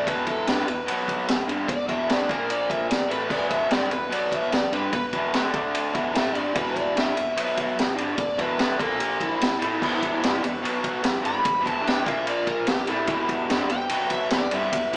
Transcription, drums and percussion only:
0.07 kick, ride
0.27 kick, ride
0.47 snare, ride
0.59 snare
0.68 ride
0.88 ride
1.08 kick, ride
1.28 snare, ride
1.49 ride
1.68 kick, ride
1.89 kick, ride
2.09 snare, ride
2.29 kick, ride
2.50 ride
2.70 kick, ride
2.91 snare, ride
3.11 ride
3.30 kick, crash
3.50 kick, ride
3.71 snare, ride
3.91 ride
4.12 ride
4.32 kick, ride
4.52 snare, ride
4.73 ride
4.93 kick, ride
5.13 kick, ride
5.34 snare, ride
5.54 kick, ride
5.75 ride
5.95 kick, ride
6.15 snare, ride
6.35 ride
6.55 kick, ride
6.76 kick, ride
6.97 snare, ride
7.07 snare
7.17 ride
7.37 ride
7.57 kick, ride
7.79 snare, ride
7.98 ride
8.18 kick, ride
8.39 kick, ride
8.59 snare, ride
8.79 kick, ride
9.00 ride
9.20 kick, ride
9.41 snare, ride
9.62 ride
9.82 kick, crash
10.03 kick, ride
10.23 snare, ride
10.35 snare
10.44 ride
10.65 ride
10.84 kick, ride
11.04 snare, ride
11.25 ride
11.45 kick, ride
11.66 kick, ride
11.87 snare, ride
12.06 kick, ride
12.27 ride
12.47 kick, ride
12.67 snare, ride
12.87 ride
13.07 kick, ride
13.29 kick, ride
13.50 snare, ride
13.70 ride
13.89 ride
14.10 kick, ride
14.30 snare, ride
14.51 ride
14.73 kick, ride

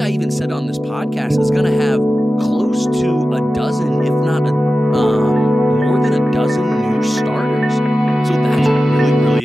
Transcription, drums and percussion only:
0.35 closed hi-hat, claves
0.59 closed hi-hat
0.81 closed hi-hat
1.04 closed hi-hat
1.27 closed hi-hat
1.49 closed hi-hat
1.72 closed hi-hat, claves
2.18 closed hi-hat, claves
2.41 closed hi-hat, claves
2.64 closed hi-hat
2.86 closed hi-hat, claves
3.09 closed hi-hat
3.32 closed hi-hat
3.54 closed hi-hat, claves
4.00 closed hi-hat, claves
4.22 closed hi-hat
4.45 closed hi-hat
4.68 closed hi-hat
4.90 closed hi-hat
5.13 closed hi-hat
5.36 closed hi-hat, claves
5.82 closed hi-hat, claves
6.04 closed hi-hat, claves
6.26 closed hi-hat
6.49 closed hi-hat, claves
6.72 closed hi-hat
6.95 closed hi-hat
7.17 closed hi-hat, claves
7.62 closed hi-hat, claves
7.85 closed hi-hat
8.08 closed hi-hat
8.30 closed hi-hat
8.54 closed hi-hat
8.76 closed hi-hat
8.99 closed hi-hat, claves

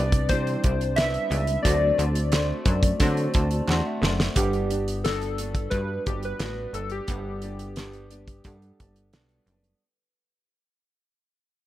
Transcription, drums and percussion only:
0.12 kick, closed hi-hat
0.29 kick, closed hi-hat
0.47 closed hi-hat
0.64 kick, closed hi-hat
0.81 closed hi-hat
0.97 snare, clap, closed hi-hat
1.14 closed hi-hat
1.31 closed hi-hat
1.47 closed hi-hat
1.65 kick, closed hi-hat
1.99 closed hi-hat
2.15 closed hi-hat
2.32 snare, clap, closed hi-hat
2.65 kick, closed hi-hat
2.83 kick, closed hi-hat
3.00 kick, closed hi-hat
3.17 closed hi-hat
3.34 kick, closed hi-hat
3.51 closed hi-hat
3.68 snare, clap
4.03 snare
4.20 snare
4.36 kick, closed hi-hat
4.53 closed hi-hat
4.70 closed hi-hat
4.88 closed hi-hat
5.05 snare, closed hi-hat
5.22 closed hi-hat
5.38 closed hi-hat
5.55 kick, closed hi-hat
5.71 kick, closed hi-hat
6.06 kick, closed hi-hat
6.23 closed hi-hat
6.39 snare, closed hi-hat
6.74 closed hi-hat
6.90 closed hi-hat
7.08 kick, closed hi-hat
7.42 closed hi-hat
7.59 closed hi-hat
7.76 snare, closed hi-hat
7.93 closed hi-hat
8.11 closed hi-hat
8.28 kick, closed hi-hat
8.44 kick, closed hi-hat
8.62 closed hi-hat
8.80 kick, closed hi-hat
8.96 closed hi-hat
9.13 snare, closed hi-hat
9.29 closed hi-hat
9.47 closed hi-hat
9.64 closed hi-hat

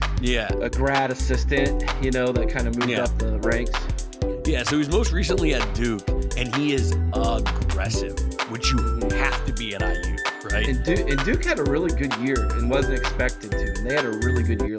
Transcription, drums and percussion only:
0.03 clap
0.18 kick
0.27 open hi-hat
0.50 kick
0.73 cross-stick, open hi-hat
0.87 closed hi-hat
0.96 clap
1.11 closed hi-hat
1.20 open hi-hat
1.34 cross-stick, closed hi-hat
1.57 closed hi-hat
1.66 kick, open hi-hat
1.80 closed hi-hat
1.89 clap
2.03 kick, closed hi-hat
2.12 open hi-hat
2.27 closed hi-hat
2.36 kick
2.50 closed hi-hat
2.59 cross-stick, open hi-hat
2.73 closed hi-hat
2.82 clap
2.97 closed hi-hat
3.06 open hi-hat
3.20 cross-stick, closed hi-hat
3.43 closed hi-hat
3.52 kick, open hi-hat
3.66 closed hi-hat
3.75 clap
3.90 kick, closed hi-hat
3.98 open hi-hat
4.13 closed hi-hat
4.22 kick
4.45 cross-stick, open hi-hat
4.59 closed hi-hat
4.68 clap
4.83 closed hi-hat
4.92 open hi-hat
5.06 cross-stick, closed hi-hat
5.29 closed hi-hat
5.38 kick, open hi-hat
5.52 closed hi-hat
5.61 clap
5.76 kick, closed hi-hat
5.85 open hi-hat
5.99 closed hi-hat
6.08 kick
6.22 closed hi-hat
6.31 cross-stick, open hi-hat
6.46 closed hi-hat
6.54 clap
6.69 closed hi-hat
6.78 open hi-hat
6.92 cross-stick, closed hi-hat
7.15 closed hi-hat
7.24 kick, open hi-hat
7.39 closed hi-hat
7.48 clap
7.62 kick, closed hi-hat
7.71 clap, open hi-hat
7.85 closed hi-hat
7.94 kick, cabasa
8.09 cabasa
8.17 cross-stick, open hi-hat
8.31 closed hi-hat, cabasa
8.40 clap, cabasa
8.54 closed hi-hat, cabasa
8.64 open hi-hat
8.78 cross-stick, closed hi-hat, cabasa
8.87 cabasa
9.01 closed hi-hat, cabasa
9.10 kick, open hi-hat
9.25 closed hi-hat, cabasa
9.33 clap, cabasa
9.48 kick, closed hi-hat, cabasa
9.57 open hi-hat
9.71 closed hi-hat, cabasa
9.80 kick, cabasa
9.94 closed hi-hat, cabasa
10.03 cross-stick, open hi-hat
10.18 closed hi-hat, cabasa
10.25 clap, cabasa
10.41 closed hi-hat, cabasa
10.50 open hi-hat
10.64 cross-stick, closed hi-hat, cabasa
10.73 cabasa
10.87 closed hi-hat, cabasa
10.96 kick, open hi-hat
11.10 closed hi-hat, cabasa
11.19 clap, cabasa
11.34 kick, closed hi-hat, cabasa
11.43 open hi-hat
11.57 closed hi-hat, cabasa
11.66 kick, cabasa
11.80 cabasa
11.89 cross-stick, open hi-hat
12.04 closed hi-hat, cabasa
12.12 clap, cabasa
12.26 closed hi-hat, cabasa
12.36 open hi-hat
12.50 cross-stick, closed hi-hat, cabasa
12.59 cabasa
12.73 closed hi-hat, cabasa
12.82 kick, open hi-hat
12.96 closed hi-hat, cabasa
13.05 clap, cabasa
13.20 kick, closed hi-hat, cabasa
13.29 open hi-hat
13.43 closed hi-hat, cabasa
13.52 kick, cabasa
13.66 closed hi-hat, cabasa
13.75 cross-stick, open hi-hat
13.90 closed hi-hat, cabasa
13.98 clap, cabasa
14.13 closed hi-hat, cabasa
14.22 open hi-hat
14.36 cross-stick, closed hi-hat, cabasa
14.44 cabasa
14.59 closed hi-hat, cabasa

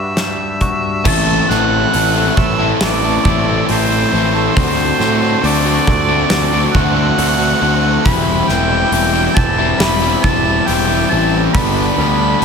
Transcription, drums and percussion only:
0.17 snare, closed hi-hat
0.61 kick, closed hi-hat
1.05 kick, crash
1.50 snare
1.94 open hi-hat
2.37 kick
2.81 snare, open hi-hat
3.25 kick
3.69 open hi-hat
4.57 kick, open hi-hat
5.00 snare
5.44 open hi-hat
5.87 kick
6.30 snare, open hi-hat
6.75 kick
7.19 open hi-hat
8.05 kick, open hi-hat
8.49 snare
8.92 open hi-hat
9.37 kick
9.80 snare, open hi-hat
10.24 kick
10.68 open hi-hat
11.55 kick, open hi-hat

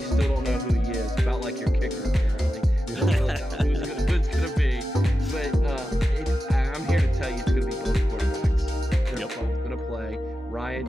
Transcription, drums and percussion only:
0.12 tambourine
0.21 kick, snare, clap, tambourine, shaker
0.36 snare, tambourine
0.46 clap, open hi-hat, shaker
0.59 closed hi-hat, tambourine
0.69 kick, tambourine, shaker
0.84 tambourine
0.93 open hi-hat, shaker
1.08 tambourine
1.18 kick, snare, clap, tambourine, shaker
1.32 tambourine
1.42 snare, open hi-hat, shaker
1.56 snare, tambourine
1.67 kick, tambourine, shaker
1.81 snare, tambourine
1.90 snare, open hi-hat, shaker
2.05 tambourine
2.15 kick, snare, clap, tambourine, shaker
2.29 closed hi-hat, tambourine
2.39 snare, open hi-hat, shaker
2.53 tambourine
2.63 kick, tambourine, shaker
2.78 tambourine
2.87 open hi-hat, shaker
3.02 tambourine
3.11 kick, snare, clap, tambourine, shaker
3.26 tambourine
3.36 open hi-hat, shaker
3.50 snare, tambourine
3.60 kick, tambourine, shaker
3.74 tambourine
3.84 snare, open hi-hat, shaker
3.99 tambourine
4.08 kick, snare, clap, tambourine, shaker
4.23 snare, tambourine
4.32 open hi-hat, shaker
4.46 closed hi-hat, tambourine
4.56 kick, tambourine, shaker
4.71 tambourine
4.80 open hi-hat, shaker
4.95 tambourine
5.05 kick, snare, clap, tambourine, shaker
5.19 tambourine
5.29 snare, open hi-hat, shaker
5.43 snare, tambourine
5.53 kick, tambourine, shaker
5.67 snare, tambourine
5.78 snare, open hi-hat, shaker
5.92 tambourine
6.02 kick, snare, clap, tambourine, shaker
6.16 closed hi-hat, tambourine
6.26 snare, open hi-hat, shaker
6.40 tambourine
6.50 kick, tambourine, shaker
6.65 tambourine
6.75 open hi-hat, shaker
6.89 tambourine
6.98 kick, snare, clap, tambourine, shaker
7.13 tambourine
7.23 open hi-hat, shaker
7.37 snare, tambourine
7.46 kick, snare, tambourine, shaker
7.61 tambourine, shaker
7.71 snare, open hi-hat
7.85 snare, open hi-hat, tambourine, shaker
7.95 kick, clap, tambourine, shaker
8.09 snare, tambourine
8.19 snare, clap, open hi-hat, shaker
8.34 snare, tambourine, shaker
8.44 kick, snare, tambourine, shaker
8.58 closed hi-hat, tambourine
8.68 snare, open hi-hat, shaker
8.82 tambourine
8.92 kick, snare, clap, tambourine, shaker
9.06 clap, tambourine
9.16 snare, open hi-hat, shaker
9.30 snare, clap, tambourine, shaker

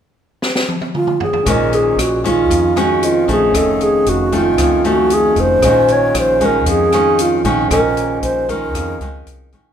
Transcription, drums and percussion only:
0.42 snare
0.55 snare
0.68 high tom
0.81 high tom
0.95 mid tom
1.07 mid tom
1.20 floor tom
1.33 floor tom
1.46 kick, cross-stick, closed hi-hat
1.73 closed hi-hat
1.99 cross-stick, closed hi-hat
2.25 kick, closed hi-hat
2.51 kick, closed hi-hat
2.77 cross-stick, closed hi-hat
3.03 closed hi-hat
3.28 kick, closed hi-hat
3.54 kick, cross-stick, closed hi-hat
3.81 closed hi-hat
4.06 closed hi-hat
4.32 kick, closed hi-hat
4.58 kick, cross-stick, closed hi-hat
4.85 closed hi-hat
5.10 closed hi-hat
5.36 kick, closed hi-hat
5.62 kick, cross-stick, closed hi-hat
5.88 closed hi-hat
6.15 cross-stick, closed hi-hat
6.41 kick, closed hi-hat
6.66 kick, closed hi-hat
6.92 cross-stick, closed hi-hat
7.19 closed hi-hat
7.45 kick, closed hi-hat
7.71 kick, cross-stick, closed hi-hat
7.97 closed hi-hat
8.23 closed hi-hat
8.49 kick, closed hi-hat
8.75 kick, cross-stick, closed hi-hat
9.01 closed hi-hat
9.27 closed hi-hat
9.52 kick, closed hi-hat

